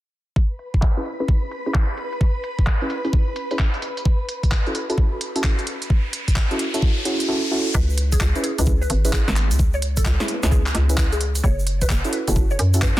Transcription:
0.36 string machine B4 B5, kick
0.59 closed hi-hat
0.74 kick, closed hi-hat
0.82 kick, clap
0.97 synth stab C#4 E4 G#4 B4, closed hi-hat
1.05 closed hi-hat
1.20 synth stab C#4 E4 G#4 B4, closed hi-hat
1.28 kick
1.51 closed hi-hat
1.66 synth stab C#4 E4 G#4 B4, closed hi-hat
1.74 kick, clap
1.89 closed hi-hat
1.97 closed hi-hat
2.12 closed hi-hat
2.21 kick
2.44 closed hi-hat
2.59 kick, closed hi-hat
2.67 kick, clap
2.82 synth stab C#4 E4 G#4 B4, closed hi-hat
2.90 closed hi-hat
3.05 synth stab C#4 E4 G#4 B4, closed hi-hat
3.13 kick
3.36 closed hi-hat
3.51 synth stab C#4 E4 G#4 B4, closed hi-hat
3.59 kick, clap
3.74 closed hi-hat
3.82 closed hi-hat
3.97 closed hi-hat
4.05 kick, riser
4.29 closed hi-hat
4.43 kick, closed hi-hat
4.52 kick, clap
4.66 synth stab C#4 E4 F#4 A4, closed hi-hat
4.75 closed hi-hat
4.89 synth stab C#4 E4 F#4 A4, closed hi-hat
4.98 kick
5.21 closed hi-hat
5.36 synth stab C#4 E4 F#4 A4, closed hi-hat
5.44 kick, clap
5.59 closed hi-hat
5.67 closed hi-hat
5.82 closed hi-hat
5.90 kick
6.13 closed hi-hat
6.28 kick, closed hi-hat
6.36 kick, clap
6.51 synth stab C#4 E4 F#4 A4, closed hi-hat
6.59 closed hi-hat
6.74 synth stab C#4 E4 F#4 A4, closed hi-hat
6.82 kick
7.05 synth stab C#4 E4 F#4 G#4, closed hi-hat
7.20 closed hi-hat
7.28 synth stab C#4 E4 F#4 A4
7.51 synth stab C#4 E4 F#4 A4
7.74 fm bass C#2, synth pluck B4, kick, shaker
7.90 shaker
7.98 closed hi-hat
8.12 synth pluck G#4, kick, closed hi-hat, shaker
8.21 fm bass C#2, kick, clap, shaker
8.35 synth stab C#4 E4 G#4 B4, closed hi-hat, shaker
8.43 synth pluck G#4, closed hi-hat
8.58 fm bass C#2, synth stab C#4 E4 G#4 B4, closed hi-hat, shaker
8.66 kick, shaker
8.81 synth pluck B4, shaker
8.90 fm bass G#1, closed hi-hat
9.05 synth stab C#4 E4 G#4 B4, closed hi-hat, shaker
9.13 synth pluck G#4, kick, clap
9.28 fm bass G#1, snare, closed hi-hat, shaker
9.36 clap, closed hi-hat
9.51 fm bass C#2, closed hi-hat, shaker
9.59 kick, shaker
9.73 synth pluck C#5, shaker
9.82 closed hi-hat
9.97 synth pluck A4, kick, closed hi-hat, shaker
10.05 fm bass C#2, kick, clap, shaker
10.20 synth stab C#4 E4 G#4 B4, synth pluck B4, snare, closed hi-hat, shaker
10.28 closed hi-hat
10.43 fm bass C#2, synth stab C#4 E4 G#4 B4, snare, closed hi-hat, shaker
10.51 synth pluck G#4, kick, shaker
10.66 clap, shaker
10.74 fm bass C#2, snare, closed hi-hat
10.89 synth stab C#4 E4 G#4 B4, closed hi-hat, shaker
10.98 kick, clap, shaker
11.12 synth pluck G#4, closed hi-hat, shaker
11.21 closed hi-hat
11.35 closed hi-hat, shaker
11.43 fm bass F#1, synth pluck C#5, kick, shaker
11.59 shaker
11.67 closed hi-hat
11.81 synth pluck B4, kick, closed hi-hat, shaker
11.90 fm bass F#1, kick, clap, shaker
12.04 synth stab C#4 E4 F#4 A4, closed hi-hat, shaker
12.13 synth pluck B4, closed hi-hat
12.28 fm bass F#1, synth stab C#4 E4 F#4 A4, closed hi-hat, shaker
12.36 kick
12.50 synth pluck C#5, shaker
12.59 fm bass F#2, closed hi-hat
12.74 synth stab C#4 E4 F#4 A4, closed hi-hat, shaker
12.82 synth pluck B4, kick, clap, shaker
12.96 snare, closed hi-hat, shaker

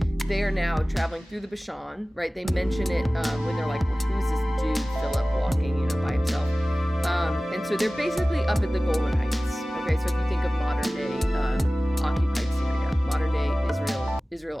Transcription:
Already playing: tine electric piano E3 G3 B3 D4 E4 G4
0.01 808-style bass E1, kick
0.20 finger snap, closed hi-hat
0.77 808-style bass E1, kick
0.96 kick, snare
2.45 808-style bass A1, tine electric piano G3 B3, analog synth pad A4 G5 B5 C6, kick, closed hi-hat, impact
2.49 tine electric piano C4 E4
2.54 tine electric piano A4
2.86 808-style bass C2, closed hi-hat
3.05 808-style bass A2, kick
3.24 snare, closed hi-hat
3.81 808-style bass A1, kick
4.00 closed hi-hat
4.58 tine electric piano C5
4.75 snare, closed hi-hat
4.96 tine electric piano E5
5.13 808-style bass A1, tine electric piano D5, closed hi-hat
5.34 tine electric piano C5
5.48 808-style bass D2, tine electric piano F3 C4, analog synth pad C5 D5 E5 D6, kick, closed hi-hat
5.52 tine electric piano D4 E4
5.57 tine electric piano A4
5.90 808-style bass F2, closed hi-hat
6.09 808-style bass D2, kick
6.27 snare, closed hi-hat
7.04 closed hi-hat
7.79 tine electric piano C5, snare, closed hi-hat
8.00 tine electric piano D5
8.17 808-style bass D2, tine electric piano E5, kick, closed hi-hat
8.37 tine electric piano C5
8.52 tine electric piano A3 B3, analog synth pad B4 F#5 A5, kick
8.56 808-style bass B1, tine electric piano D4 F#4, closed hi-hat
8.61 tine electric piano B4
8.94 closed hi-hat
9.13 808-style bass B1, kick
9.32 snare, closed hi-hat
9.89 808-style bass B1, kick
10.08 closed hi-hat
10.82 tine electric piano G3 B3 E4 F4, analog synth pad E5 E6, snare, closed hi-hat
10.87 tine electric piano A4
11.21 808-style bass F1, closed hi-hat
11.56 808-style bass C2, tine electric piano G3 C4, analog synth pad C4 E5 B5 D6, kick, closed hi-hat
11.61 tine electric piano D4 D#4
11.65 tine electric piano B4
11.69 tine electric piano E4
11.97 closed hi-hat
12.17 808-style bass C2, kick
12.35 snare, closed hi-hat
12.92 808-style bass C2, kick
13.11 closed hi-hat
13.50 tine electric piano D5
13.69 808-style bass G2, tine electric piano E5, cross-stick
13.87 tine electric piano G5, snare, closed hi-hat
13.97 808-style bass C2
14.08 tine electric piano A5

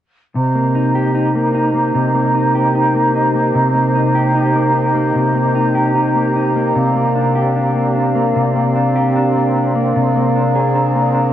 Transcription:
0.35 clean electric guitar C3, flute section G4 C5 D#5 A#5
0.55 clean electric guitar A#3
0.75 clean electric guitar D#4
0.95 clean electric guitar G4
1.15 clean electric guitar D#4
1.35 clean electric guitar A#3
1.55 clean electric guitar D#4
1.74 clean electric guitar A#3
1.95 clean electric guitar C3
2.15 clean electric guitar A#3
2.35 clean electric guitar D#4
2.55 clean electric guitar G4
2.75 clean electric guitar D#4
2.95 clean electric guitar A#3
3.15 clean electric guitar D#4
3.35 clean electric guitar A#3
3.55 clean electric guitar C3
3.75 clean electric guitar A#3
3.95 clean electric guitar D#4
4.15 clean electric guitar G4
4.35 clean electric guitar D#4
4.55 clean electric guitar A#3
4.75 clean electric guitar D#4
4.95 clean electric guitar A#3
5.15 clean electric guitar C3
5.35 clean electric guitar A#3
5.55 clean electric guitar D#4
5.75 clean electric guitar G4
5.95 clean electric guitar D#4
6.15 clean electric guitar A#3
6.36 clean electric guitar D#4
6.55 clean electric guitar A#3
6.75 clean electric guitar C3, flute section C4 D5 F5
6.95 clean electric guitar A#3
7.15 clean electric guitar D4
7.35 clean electric guitar G4
7.56 clean electric guitar D4
7.75 clean electric guitar A#3
7.95 clean electric guitar D4
8.15 clean electric guitar A#3
8.36 clean electric guitar C3
8.56 clean electric guitar A#3
8.75 clean electric guitar D4
8.96 clean electric guitar G4
9.16 clean electric guitar D4
9.36 clean electric guitar A#3
9.56 clean electric guitar D4
9.76 clean electric guitar A#3
9.95 clean electric guitar C3, flute section G#4 A#5
10.16 clean electric guitar A#3
10.36 clean electric guitar D4
10.55 clean electric guitar G#4
10.75 clean electric guitar D4
10.95 clean electric guitar A#3
11.14 clean electric guitar D4

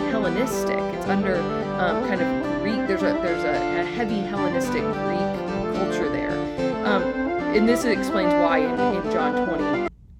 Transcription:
Already playing: steel-string acoustic guitar E3 G3 B3 E4 G4, french horn D4, accordion D5
0.08 french horn C4, accordion C5
0.22 steel-string acoustic guitar E3 G3 B3 E4 G4, french horn B3, accordion B4
0.38 french horn A3, accordion A4
0.50 steel-string acoustic guitar G3 B3 E4 G4, french horn G3, accordion G4
0.65 steel-string acoustic guitar B3 E4 G4
0.78 steel-string acoustic guitar E3 G3 B3 E4 G4
0.93 french horn F3, steel-string acoustic guitar B3 E4 G4, accordion F4
1.05 steel-string acoustic guitar G2 D3 G3 B3 D4 G4, french horn G3, accordion G4
1.21 french horn A3, accordion A4
1.33 steel-string acoustic guitar G2 D3 G3 B3 D4 G4, french horn G3, accordion G4
1.48 french horn A3, accordion A4
1.60 steel-string acoustic guitar G3 B3 D4 G4, french horn G3, accordion G4
1.74 steel-string acoustic guitar G3 B3 D4 G4
1.88 steel-string acoustic guitar G2 D3 G3 B3 D4 G4, french horn A3, accordion A4
2.01 steel-string acoustic guitar B3 D4 G4, french horn C4, accordion B4
2.05 steel-string acoustic guitar G3, french horn B3
2.15 steel-string acoustic guitar C3 G3 D4 E4 G4, french horn C4, accordion C5
2.41 steel-string acoustic guitar C3 G3 D4 E4 G4, french horn D4 E4, accordion D5
2.59 french horn D4, accordion D5
2.69 steel-string acoustic guitar G3 D4 E4 G4, french horn C4, accordion C5
2.85 steel-string acoustic guitar E4 G4, french horn E4, accordion E5
2.89 steel-string acoustic guitar D4
2.99 steel-string acoustic guitar C3 G3 D4 E4 G4, french horn D4, accordion D5
3.13 steel-string acoustic guitar D4 E4 G4, french horn E4, accordion E5
3.25 steel-string acoustic guitar D3 F3 D4 F4 A4, french horn F4, accordion F5
3.53 steel-string acoustic guitar D3 F3 D4 F4 A4
3.81 steel-string acoustic guitar F3 D4 F4 A4
3.96 steel-string acoustic guitar D4 F4 A4
4.09 steel-string acoustic guitar D3 F3 D4 F4 A4
4.22 steel-string acoustic guitar D4 F4 A4
4.35 steel-string acoustic guitar G2 D3 G3 B3 D4 G4, french horn D4, accordion D5
4.51 french horn C4, accordion C5
4.63 steel-string acoustic guitar G2 D3 G3 B3 D4 G4, french horn B3, accordion B4
4.75 accordion A4 B4
4.80 french horn A3
4.90 steel-string acoustic guitar G3 B3 D4 G4, french horn G3, accordion G4
5.05 steel-string acoustic guitar G3 B3 D4 G4
5.18 steel-string acoustic guitar G2 D3 G3 B3 D4 G4
5.34 french horn F3, steel-string acoustic guitar G3 B3 D4 G4, accordion F4
5.46 steel-string acoustic guitar D3 F3 D4 F4 A4, french horn G3, accordion G4
5.62 french horn A3, accordion A4
5.74 steel-string acoustic guitar D3 F3 D4 F4 A4
5.86 accordion C5 D5
6.01 steel-string acoustic guitar F3 D4 A4, french horn D4, accordion D5
6.17 steel-string acoustic guitar D4 F4 A4
6.29 steel-string acoustic guitar D3 F3 D4 F4 A4
6.45 steel-string acoustic guitar D4 F4 A4
6.57 steel-string acoustic guitar D3 F3 C4 D4 A4, french horn C4, accordion C5
6.72 french horn A3, steel-string acoustic guitar C4 D4 A4, accordion A4
6.84 steel-string acoustic guitar F3 C4 D4 A4, french horn B3, accordion B4
6.98 french horn C4, steel-string acoustic guitar C4 D4 A4, accordion C5
7.12 french horn C4, accordion C5
7.27 french horn F4, accordion F5
7.39 steel-string acoustic guitar F3 C4 D4 A4, french horn D4, accordion D5
7.53 steel-string acoustic guitar C4 D4 A4, french horn F4, accordion F5
7.65 steel-string acoustic guitar C3 G3 C4 E4 G4, french horn E4, accordion E5
7.77 steel-string acoustic guitar G4, accordion E5
7.81 steel-string acoustic guitar C4 E4, french horn D4, accordion D5
7.93 steel-string acoustic guitar G3 C4 E4 G4, french horn C4, accordion C5
8.08 steel-string acoustic guitar C4 E4 G4, french horn E4, accordion E5
8.22 french horn D4, accordion D5
8.48 steel-string acoustic guitar G3 C4 E4 G4, french horn C4, accordion C5
8.62 french horn B3, steel-string acoustic guitar C4 E4 G4, accordion B4
8.77 steel-string acoustic guitar G2 D3 G3 B3 D4 G4, french horn B3, accordion B4
8.91 french horn G3, steel-string acoustic guitar G3 B3 D4 G4, accordion G4
9.03 steel-string acoustic guitar G3 B3 D4 G4, french horn A3, accordion A4
9.18 steel-string acoustic guitar G3 B3 D4 G4, french horn B3, accordion B4
9.32 french horn B3, accordion B4
9.47 french horn E4
9.58 steel-string acoustic guitar G3 B3 D4 G4, french horn D4, accordion D5
9.73 steel-string acoustic guitar G3 B3 D4 G4, french horn F4, accordion F5

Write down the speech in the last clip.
Hellenistic. It's under um, kind of Greek, there's a, there's a, a heavy Hellenistic Greek culture there. Um, and this explains why in, in John 20,